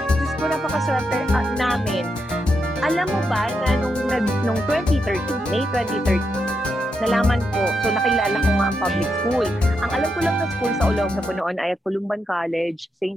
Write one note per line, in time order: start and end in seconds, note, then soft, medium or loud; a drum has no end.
0.00 0.34 A#3 medium
0.00 0.34 C#4 medium
0.00 0.34 G4 medium
0.00 0.35 C#5 medium
0.09 0.66 A#2 medium
0.09 0.70 D#3 medium
0.09 pandeiro medium
0.09 shaker medium
0.09 surdo loud
0.25 0.38 G4 soft
0.25 0.39 C#5 soft
0.25 0.38 D#5 soft
0.25 pandeiro soft
0.25 shaker soft
0.37 0.56 A#3 medium
0.37 0.57 C#4 soft
0.37 0.53 D#4 medium
0.37 0.57 G4 soft
0.37 0.52 G4 medium
0.37 1.54 A#4 medium
0.37 0.51 C#5 medium
0.37 0.50 D#5 medium
0.37 pandeiro medium
0.52 0.68 G4 soft
0.52 0.67 C#5 soft
0.52 0.67 D#5 soft
0.52 pandeiro medium
0.52 shaker medium
0.68 1.26 G#2 soft
0.68 1.14 G#2 medium
0.68 1.09 D#3 medium
0.68 1.09 A#3 soft
0.68 1.10 C4 medium
0.68 0.95 A#4 medium
0.68 0.96 C5 medium
0.68 0.97 G#5 medium
0.68 pandeiro medium
0.68 shaker medium
0.68 surdo medium
0.85 pandeiro soft
0.85 shaker soft
0.96 1.10 A#4 soft
0.96 1.10 C5 soft
0.96 1.11 G#5 soft
0.96 pandeiro medium
0.96 surdo soft
1.11 1.27 D#3 medium
1.11 1.25 D#3 medium
1.11 1.53 A#3 medium
1.11 1.53 C4 medium
1.11 1.22 A#4 medium
1.11 1.22 C5 medium
1.11 1.22 G#5 medium
1.11 pandeiro medium
1.11 shaker medium
1.28 1.56 D#3 soft
1.28 1.73 G#3 medium
1.28 1.43 A#4 medium
1.28 1.43 C5 medium
1.28 1.43 G#5 medium
1.28 pandeiro medium
1.28 shaker medium
1.28 surdo medium
1.44 1.70 C5 soft
1.44 1.68 G#5 soft
1.44 pandeiro soft
1.44 shaker soft
1.56 1.75 D#3 medium
1.56 1.76 A#3 medium
1.56 1.76 C4 medium
1.56 pandeiro medium
1.56 shaker medium
1.56 surdo soft
1.69 1.85 G#2 medium
1.69 1.86 C5 soft
1.69 1.85 G#5 soft
1.69 pandeiro medium
1.69 shaker medium
1.69 surdo soft
1.87 2.45 A#2 medium
1.87 2.26 A#2 medium
1.87 2.16 F3 medium
1.87 2.16 A#3 soft
1.87 2.14 D4 medium
1.87 2.16 D4 medium
1.87 2.15 A#4 medium
1.87 2.02 D5 medium
1.87 2.16 D5 medium
1.87 2.16 F5 medium
1.87 pandeiro medium
1.87 shaker medium
1.87 surdo medium
2.04 2.17 F5 medium
2.04 pandeiro soft
2.04 shaker soft
2.15 2.29 D4 medium
2.15 2.29 A#4 soft
2.15 2.29 D5 medium
2.15 2.30 F5 medium
2.15 pandeiro medium
2.15 shaker medium
2.15 surdo soft
2.29 2.72 F3 medium
2.29 2.44 F3 medium
2.29 2.72 A#3 medium
2.29 2.41 D4 medium
2.29 2.72 D4 medium
2.29 2.41 A#4 medium
2.29 2.41 D5 medium
2.29 2.37 D#5 medium
2.29 2.41 F5 medium
2.29 pandeiro medium
2.29 shaker medium
2.29 surdo soft
2.47 3.05 F2 medium
2.47 3.07 D#3 medium
2.47 2.79 D5 medium
2.47 pandeiro medium
2.47 shaker medium
2.47 surdo loud
2.63 2.75 A#4 soft
2.63 2.76 D5 soft
2.63 2.76 F5 soft
2.63 pandeiro soft
2.63 shaker soft
2.75 3.02 F3 soft
2.75 3.02 A#3 medium
2.75 2.90 D4 medium
2.75 3.03 D4 medium
2.75 2.89 A#4 medium
2.75 3.05 C5 medium
2.75 2.88 D5 medium
2.75 2.87 F5 medium
2.75 pandeiro soft
2.89 3.05 A#4 soft
2.89 3.05 D5 soft
2.89 3.04 F5 soft
2.89 pandeiro medium
2.89 shaker medium
3.07 3.64 G#2 medium
3.07 3.50 G#2 medium
3.07 3.35 F3 soft
3.07 3.35 G#3 soft
3.07 3.36 C4 medium
3.07 3.34 F4 medium
3.07 3.35 G#4 medium
3.07 3.35 C5 medium
3.07 3.23 D5 medium
3.07 3.36 F5 medium
3.07 pandeiro medium
3.07 shaker medium
3.07 surdo medium
3.23 3.51 F5 medium
3.23 pandeiro soft
3.23 shaker soft
3.35 3.47 F4 soft
3.35 3.47 G#4 soft
3.35 3.48 C5 soft
3.35 3.48 F5 medium
3.35 pandeiro medium
3.35 shaker medium
3.35 surdo soft
3.48 3.64 C3 medium
3.48 3.91 F3 medium
3.48 3.91 G#3 medium
3.48 3.91 C4 medium
3.48 3.59 F4 medium
3.48 3.59 G#4 medium
3.48 3.60 C5 medium
3.48 3.65 D#5 medium
3.48 3.60 F5 medium
3.48 pandeiro medium
3.48 shaker medium
3.66 4.23 G#2 medium
3.66 4.12 G#3 medium
3.66 3.80 F4 medium
3.66 3.81 G#4 medium
3.66 3.80 C5 medium
3.66 3.81 D5 medium
3.66 3.80 F5 medium
3.66 pandeiro medium
3.66 shaker medium
3.66 surdo medium
3.81 4.09 G#4 soft
3.81 4.08 C5 soft
3.81 4.07 F5 soft
3.81 pandeiro soft
3.81 shaker soft
3.95 4.13 F3 medium
3.95 4.14 G#3 soft
3.95 4.14 C4 medium
3.95 4.27 C5 medium
3.95 pandeiro soft
3.95 shaker medium
3.95 surdo soft
4.08 4.23 C3 medium
4.08 4.25 G#4 soft
4.08 4.24 C5 soft
4.08 4.24 F5 soft
4.08 pandeiro medium
4.08 shaker medium
4.08 surdo soft
4.25 4.83 G2 medium
4.25 4.65 G2 medium
4.25 4.66 G3 medium
4.25 4.66 B3 medium
4.25 4.53 D4 medium
4.25 4.66 D4 medium
4.25 4.54 G4 medium
4.25 4.54 B4 medium
4.25 4.42 B4 medium
4.25 4.55 D5 medium
4.25 pandeiro medium
4.25 shaker medium
4.25 surdo medium
4.43 4.58 D5 medium
4.43 pandeiro soft
4.43 shaker soft
4.54 4.67 D4 soft
4.54 4.67 G4 soft
4.54 4.68 B4 soft
4.54 4.68 D5 medium
4.54 4.72 D#5 medium
4.54 pandeiro medium
4.54 shaker medium
4.54 surdo soft
4.68 4.82 D3 medium
4.68 5.10 G3 medium
4.68 5.10 B3 medium
4.68 4.79 D4 medium
4.68 5.10 D4 medium
4.68 4.79 G4 medium
4.68 4.79 B4 medium
4.68 4.85 D5 medium
4.68 4.79 D5 medium
4.68 pandeiro medium
4.68 shaker medium
4.68 surdo soft
4.86 5.37 G2 medium
4.86 5.42 D3 medium
4.86 5.14 D5 medium
4.86 pandeiro medium
4.86 shaker medium
4.86 surdo loud
5.02 5.13 G4 soft
5.02 5.14 B4 soft
5.02 5.14 D5 soft
5.02 pandeiro soft
5.02 shaker soft
5.14 5.33 G3 medium
5.14 5.33 B3 medium
5.14 5.29 D4 medium
5.14 5.33 D4 medium
5.14 5.29 G4 medium
5.14 5.28 B4 medium
5.14 5.29 C5 medium
5.14 5.27 D5 medium
5.14 pandeiro soft
5.28 5.44 G4 soft
5.28 5.37 B4 medium
5.28 5.44 B4 soft
5.28 5.43 D5 soft
5.28 pandeiro medium
5.28 shaker medium
5.38 5.45 G#4 medium
5.46 6.02 G2 soft
5.46 5.88 G2 medium
5.46 5.74 G3 soft
5.46 5.74 B3 soft
5.46 5.73 D4 medium
5.46 5.74 D4 soft
5.46 5.74 G4 medium
5.46 6.38 B4 medium
5.46 5.74 B4 medium
5.46 5.75 D5 medium
5.46 pandeiro medium
5.46 shaker medium
5.46 surdo medium
5.61 pandeiro soft
5.61 shaker soft
5.74 5.87 D4 soft
5.74 5.87 G4 soft
5.74 5.87 B4 soft
5.74 5.87 D5 soft
5.74 pandeiro soft
5.74 surdo soft
5.88 6.02 D3 medium
5.88 6.29 G3 medium
5.88 6.29 B3 medium
5.88 5.98 D4 medium
5.88 6.30 D4 medium
5.88 5.98 G4 medium
5.88 5.98 B4 medium
5.88 5.98 D5 medium
5.88 pandeiro medium
5.88 shaker medium
6.05 6.62 D3 soft
6.05 6.48 G3 medium
6.05 6.19 D4 medium
6.05 6.19 G4 medium
6.05 6.20 B4 medium
6.05 6.19 D5 medium
6.05 pandeiro medium
6.05 shaker medium
6.05 surdo medium
6.21 6.48 G4 soft
6.21 6.47 B4 soft
6.21 6.46 D5 soft
6.21 pandeiro soft
6.21 shaker soft
6.34 6.52 G3 medium
6.34 6.52 B3 medium
6.34 6.52 D4 medium
6.34 6.90 C5 medium
6.34 pandeiro medium
6.47 6.61 B2 medium
6.47 6.63 G4 soft
6.47 6.63 B4 soft
6.47 6.62 D5 soft
6.47 pandeiro medium
6.47 shaker medium
6.47 surdo soft
6.64 7.03 C3 medium
6.64 7.21 C3 medium
6.64 6.93 G3 medium
6.64 6.93 A#3 medium
6.64 6.92 D#4 medium
6.64 6.93 D#4 medium
6.64 6.93 A#4 medium
6.64 6.93 C5 medium
6.64 6.94 D#5 medium
6.64 pandeiro medium
6.64 shaker medium
6.64 surdo medium
6.80 pandeiro soft
6.80 shaker soft
6.93 7.06 D#4 soft
6.93 7.07 A#4 soft
6.93 7.07 C5 soft
6.93 7.25 D#5 medium
6.93 7.07 D#5 medium
6.93 pandeiro medium
6.93 shaker medium
6.93 surdo soft
7.06 7.21 G3 medium
7.06 7.48 G3 medium
7.06 7.48 A#3 medium
7.06 7.17 D#4 medium
7.06 7.48 D#4 medium
7.06 7.18 A#4 medium
7.06 7.18 C5 medium
7.06 7.18 D#5 medium
7.06 pandeiro medium
7.06 shaker medium
7.06 surdo soft
7.24 7.83 G#2 medium
7.24 7.38 F5 medium
7.24 pandeiro medium
7.24 shaker medium
7.24 surdo medium
7.40 7.52 A#4 soft
7.40 7.53 C5 soft
7.40 7.53 D#5 soft
7.40 pandeiro soft
7.40 shaker soft
7.53 7.78 G3 medium
7.53 7.78 A#3 medium
7.53 7.67 D#4 medium
7.53 7.79 D#4 medium
7.53 7.67 A#4 medium
7.53 7.67 C5 medium
7.53 7.66 D#5 medium
7.53 8.68 G5 loud
7.53 pandeiro soft
7.53 shaker medium
7.67 7.82 A#4 soft
7.67 7.82 C5 soft
7.67 7.81 D#5 soft
7.67 pandeiro medium
7.67 shaker medium
7.83 8.28 G2 medium
7.83 8.40 G2 soft
7.83 8.11 G3 soft
7.83 8.12 C4 soft
7.83 8.11 D4 medium
7.83 8.12 D4 medium
7.83 8.12 G4 medium
7.83 8.12 C5 medium
7.83 8.13 D5 medium
7.83 pandeiro medium
7.83 shaker medium
7.83 surdo soft
7.99 pandeiro soft
7.99 shaker soft
8.12 8.25 D4 soft
8.12 8.26 G4 soft
8.12 8.26 C5 soft
8.12 8.26 D5 medium
8.12 pandeiro soft
8.12 surdo soft
8.25 8.40 D3 medium
8.25 8.67 G3 medium
8.25 8.67 C4 medium
8.25 8.36 D4 medium
8.25 8.67 D4 medium
8.25 8.37 G4 medium
8.25 8.37 C5 medium
8.25 8.37 D5 medium
8.25 pandeiro medium
8.25 shaker medium
8.43 9.00 D3 soft
8.43 8.88 G3 medium
8.43 8.57 D4 medium
8.43 8.57 G4 medium
8.43 8.57 C5 medium
8.43 8.57 D5 medium
8.43 pandeiro medium
8.43 shaker medium
8.43 surdo medium
8.59 8.86 G4 soft
8.59 8.85 C5 soft
8.59 8.84 D5 soft
8.59 pandeiro soft
8.59 shaker soft
8.72 8.90 G3 soft
8.72 8.90 C4 soft
8.72 8.90 D4 medium
8.72 9.34 D5 loud
8.72 pandeiro medium
8.72 surdo soft
8.85 8.99 G2 medium
8.85 9.01 G4 soft
8.85 9.01 C5 soft
8.85 9.00 D5 soft
8.85 pandeiro medium
8.85 shaker medium
8.85 surdo soft
9.02 9.59 F2 medium
9.02 9.41 F2 medium
9.02 9.31 F3 medium
9.02 9.31 G#3 medium
9.02 9.29 D4 medium
9.02 9.31 D4 medium
9.02 9.30 G#4 medium
9.02 9.30 D5 medium
9.02 9.31 F5 medium
9.02 pandeiro medium
9.02 shaker medium
9.02 surdo medium
9.18 pandeiro soft
9.18 shaker soft
9.31 9.43 D4 soft
9.31 9.44 G#4 soft
9.31 9.44 D5 soft
9.31 9.45 D#5 medium
9.31 9.44 F5 medium
9.31 pandeiro medium
9.31 surdo soft
9.44 9.58 G#2 medium
9.44 9.86 F3 medium
9.44 9.86 G#3 medium
9.44 9.55 D4 medium
9.44 9.86 D4 medium
9.44 9.55 G#4 medium
9.44 9.55 D5 medium
9.44 9.55 F5 medium
9.44 pandeiro medium
9.44 shaker medium
9.44 surdo soft
9.61 10.18 F2 medium
9.61 10.20 F2 medium
9.61 9.93 F5 medium
9.61 pandeiro medium
9.61 shaker medium
9.61 surdo loud
9.77 9.89 G#4 soft
9.77 9.89 D5 soft
9.77 9.90 F5 soft
9.77 pandeiro soft
9.77 shaker soft
9.89 10.09 F3 soft
9.89 10.09 G#3 soft
9.89 10.04 D4 medium
9.89 10.09 D4 medium
9.89 10.05 G#4 medium
9.89 10.03 D5 medium
9.89 10.02 F5 medium
9.89 11.06 G5 medium
9.89 pandeiro medium
10.04 10.20 G#4 soft
10.04 10.19 D5 soft
10.04 10.19 F5 soft
10.04 pandeiro medium
10.04 shaker medium
10.20 10.63 G2 medium
10.20 10.78 G2 soft
10.20 10.49 F3 soft
10.20 10.49 B3 medium
10.20 10.49 D4 medium
10.20 10.50 D4 medium
10.20 10.50 G4 medium
10.20 10.50 B4 medium
10.20 10.50 F5 medium
10.20 pandeiro medium
10.20 shaker medium
10.20 surdo medium
10.38 pandeiro soft
10.38 shaker soft
10.51 10.63 D4 medium
10.51 10.63 G4 soft
10.51 10.64 B4 soft
10.51 10.64 F5 soft
10.51 pandeiro soft
10.51 surdo soft
10.63 10.77 D3 medium
10.63 11.05 F3 medium
10.63 11.05 B3 medium
10.63 10.74 D4 medium
10.63 11.05 D4 medium
10.63 10.74 G4 medium
10.63 10.75 B4 medium
10.63 10.75 F5 medium
10.63 pandeiro medium
10.63 shaker medium
10.80 11.38 D3 medium
10.80 11.22 G3 medium
10.80 10.95 D4 medium
10.80 10.95 G4 medium
10.80 10.95 B4 medium
10.80 10.95 F5 medium
10.80 pandeiro medium
10.80 shaker medium
10.80 surdo medium
10.96 11.24 G4 soft
10.96 11.23 B4 soft
10.96 11.22 F5 soft
10.96 pandeiro soft
10.96 shaker soft
11.09 11.36 F3 medium
11.09 11.36 B3 medium
11.09 11.36 D4 medium
11.09 pandeiro medium
11.09 shaker medium
11.09 surdo soft
11.22 11.36 D3 medium
11.22 11.39 G4 soft
11.22 11.39 B4 soft
11.22 11.38 F5 soft
11.22 pandeiro medium
11.22 shaker medium
11.22 surdo soft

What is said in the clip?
Diyos ko, napakaswerte ah, namin. Alam mo ba na nung, nag, nung 2013, May 2013, nalaman ko, so nakilala ko nga ang public school. Ang alam ko lang na school sa Olonga po noon ay at Columban College, St.